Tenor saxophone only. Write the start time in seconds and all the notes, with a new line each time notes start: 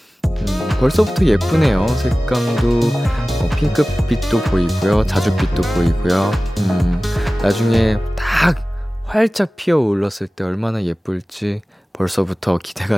0.47 D#4
1.41 F4
1.53 C4
2.35 A#3
3.05 C4
3.18 C4
4.22 D#4
5.16 F4
5.63 C4
6.10 A#3
6.22 A#3
7.04 G#3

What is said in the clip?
음, 벌써부터 예쁘네요. 색감도, 뭐, 핑크빛도 보이고요. 자줏빛도 보이고요. 음, 나중에 딱 활짝 피어 올랐을 때 얼마나 예쁠지 벌써부터 기대가